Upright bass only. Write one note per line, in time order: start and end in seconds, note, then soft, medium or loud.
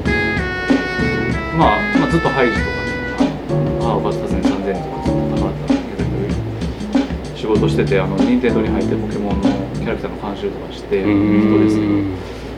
0.05 0.59 F#1 medium
0.99 1.26 E1 loud
1.30 1.56 C#2 medium
2.55 3.09 E1 medium
3.50 3.76 G1 loud
3.81 4.07 D#2 medium
4.93 5.04 C#2 medium
5.06 5.59 D2 medium
5.99 6.26 B1 loud
6.29 6.56 A1 loud
7.55 8.09 D2 loud
8.49 8.76 E2 loud
8.81 9.07 A1 medium
9.43 9.69 B1 medium
9.74 10.01 C2 loud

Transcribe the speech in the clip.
えーとまあ、まあずっとハイジとかねあの 母を勝たずに3000人とかずっと高畑 宮崎と仕事しててあの任天堂に入ってポケモンのキャラクターの監修とかしてる人ですけど。